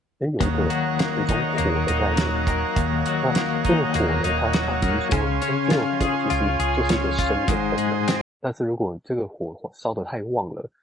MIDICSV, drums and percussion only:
0, 0, Header, 1, 2, 480
1, 0, Start_track
1, 0, Tempo, 589391
1, 336, Time_signature, 4, 2, 24, 8
1, 6689, End_track
2, 0, Start_track
2, 0, Title_t, "Drums"
2, 331, Note_on_c, 9, 36, 91
2, 333, Note_on_c, 9, 42, 75
2, 413, Note_off_c, 9, 36, 0
2, 415, Note_off_c, 9, 42, 0
2, 572, Note_on_c, 9, 42, 49
2, 653, Note_off_c, 9, 42, 0
2, 809, Note_on_c, 9, 42, 67
2, 817, Note_on_c, 9, 38, 96
2, 890, Note_off_c, 9, 42, 0
2, 899, Note_off_c, 9, 38, 0
2, 1048, Note_on_c, 9, 36, 77
2, 1048, Note_on_c, 9, 42, 61
2, 1129, Note_off_c, 9, 42, 0
2, 1130, Note_off_c, 9, 36, 0
2, 1288, Note_on_c, 9, 42, 61
2, 1369, Note_off_c, 9, 42, 0
2, 1531, Note_on_c, 9, 42, 57
2, 1613, Note_off_c, 9, 42, 0
2, 1769, Note_on_c, 9, 42, 82
2, 1777, Note_on_c, 9, 38, 102
2, 1850, Note_off_c, 9, 42, 0
2, 1859, Note_off_c, 9, 38, 0
2, 2011, Note_on_c, 9, 36, 81
2, 2015, Note_on_c, 9, 42, 54
2, 2092, Note_off_c, 9, 36, 0
2, 2097, Note_off_c, 9, 42, 0
2, 2251, Note_on_c, 9, 36, 104
2, 2252, Note_on_c, 9, 42, 76
2, 2332, Note_off_c, 9, 36, 0
2, 2334, Note_off_c, 9, 42, 0
2, 2489, Note_on_c, 9, 42, 56
2, 2571, Note_off_c, 9, 42, 0
2, 2728, Note_on_c, 9, 42, 71
2, 2737, Note_on_c, 9, 38, 86
2, 2810, Note_off_c, 9, 42, 0
2, 2818, Note_off_c, 9, 38, 0
2, 2969, Note_on_c, 9, 42, 55
2, 2971, Note_on_c, 9, 36, 74
2, 3051, Note_off_c, 9, 42, 0
2, 3052, Note_off_c, 9, 36, 0
2, 3209, Note_on_c, 9, 42, 61
2, 3291, Note_off_c, 9, 42, 0
2, 3454, Note_on_c, 9, 42, 48
2, 3536, Note_off_c, 9, 42, 0
2, 3693, Note_on_c, 9, 42, 68
2, 3701, Note_on_c, 9, 38, 104
2, 3774, Note_off_c, 9, 42, 0
2, 3782, Note_off_c, 9, 38, 0
2, 3928, Note_on_c, 9, 42, 56
2, 3930, Note_on_c, 9, 36, 81
2, 4010, Note_off_c, 9, 42, 0
2, 4012, Note_off_c, 9, 36, 0
2, 4163, Note_on_c, 9, 42, 77
2, 4169, Note_on_c, 9, 36, 110
2, 4245, Note_off_c, 9, 42, 0
2, 4251, Note_off_c, 9, 36, 0
2, 4411, Note_on_c, 9, 42, 53
2, 4493, Note_off_c, 9, 42, 0
2, 4644, Note_on_c, 9, 42, 63
2, 4652, Note_on_c, 9, 38, 97
2, 4726, Note_off_c, 9, 42, 0
2, 4734, Note_off_c, 9, 38, 0
2, 4891, Note_on_c, 9, 36, 75
2, 4893, Note_on_c, 9, 42, 55
2, 4972, Note_off_c, 9, 36, 0
2, 4974, Note_off_c, 9, 42, 0
2, 5132, Note_on_c, 9, 42, 64
2, 5213, Note_off_c, 9, 42, 0
2, 5373, Note_on_c, 9, 42, 56
2, 5454, Note_off_c, 9, 42, 0
2, 5613, Note_on_c, 9, 42, 81
2, 5621, Note_on_c, 9, 38, 102
2, 5694, Note_off_c, 9, 42, 0
2, 5702, Note_off_c, 9, 38, 0
2, 5852, Note_on_c, 9, 36, 82
2, 5853, Note_on_c, 9, 42, 65
2, 5933, Note_off_c, 9, 36, 0
2, 5934, Note_off_c, 9, 42, 0
2, 6091, Note_on_c, 9, 42, 83
2, 6092, Note_on_c, 9, 36, 109
2, 6173, Note_off_c, 9, 36, 0
2, 6173, Note_off_c, 9, 42, 0
2, 6334, Note_on_c, 9, 42, 55
2, 6416, Note_off_c, 9, 42, 0
2, 6578, Note_on_c, 9, 42, 80
2, 6587, Note_on_c, 9, 38, 93
2, 6660, Note_off_c, 9, 42, 0
2, 6668, Note_off_c, 9, 38, 0
2, 6689, End_track
0, 0, End_of_file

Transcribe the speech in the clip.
诶，有一个有一种火的概念哦。那这个火呢，它它比喻说，诶，这个火其实就是一个生的本能，但是如果这个火烧得太旺了。